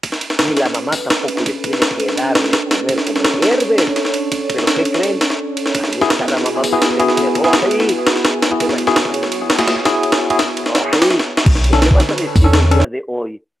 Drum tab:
CC |----------------|----------------|----------------|----------------|
RD |x-x-x-x-x---x-x-|x-x-x-x-x-x-x-x-|x-x-x-x-x-x-x-x-|x-x-x-x-x-x---x-|
HH |----------o-----|----------------|----------------|----------------|
SD |-o-oo-oo----o--o|---oo--o--ooo-o-|-o-oo-oo--o-oo--|---oo--o--oo---o|
BD |o----o----o-----|o-o--o----------|o----o-----o----|o-o--o----------|

CC |----------------|----------------|----------------|----------------|
RD |x-x-x-x-x---x-x-|x-x-x-x-x-x-x-x-|x-x-x-x-x-xxx-x-|xx-xx-x-x-xx----|
HH |----------o-----|----------------|----------------|----------------|
SD |-o-oo-oo----o--o|---oo--o--ooo-o-|-o-oo--o--ooo-o-|-o--o--oo-oooo-o|
BD |o----o----o-----|o-o--o----------|o----o----------|----------------|

CC |x---------------|
RD |x-x-x-x-x---x-x-|
HH |----------o-----|
SD |-o-oo-oo----o--o|
BD |o----o----o-----|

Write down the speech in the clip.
ni la mamá tampoco le tiene que dar de comer como el Gerber. Pero ¿qué creen? Ahí está la mamá presente. Roji, ¿ya te bañaste, mi vida? Roji, ¿qué te vas a decir el día de hoy?